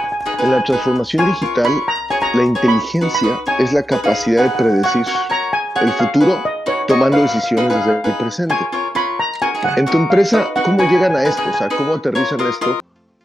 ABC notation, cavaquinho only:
X:1
M:4/4
L:1/16
Q:"Swing 16ths" 1/4=131
K:F#
V:1 name="Cavaquinho"
z2 [DGB] [DGB]2 z [DGB]2 z2 [EAc] z [EAc] z [EAc]2 | z2 [FGc] [FGc]2 z [FGc]2 z2 [DFB] z [DFB] z [DFc]2 | z2 [DGB] [DGB]2 z [DGB]2 z2 [FAc] z [FAc] z [FAc]2 | z2 [FGc] [FGc]2 z [FGB]2 z2 [DFB] z [DFc] z [DFB]2 |
z2 [DGB] [DGB]2 z [DGB]2 z2 [EAc] z [EAc] z [EAc]2 | z2 [DFA] [DFG]2 z [DFA]2 z2 [DFB] z [DFB] z [DFB]2 | z2 [DGB] [DGB]2 z [DGB]2 z2 [EAc] z [EAd] z [EAd]2 |]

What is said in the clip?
En la transformación digital, la inteligencia es la capacidad de predecir el futuro tomando decisiones desde el presente. En tu empresa, ¿cómo llegan a esto? O sea, ¿cómo aterrizan esto?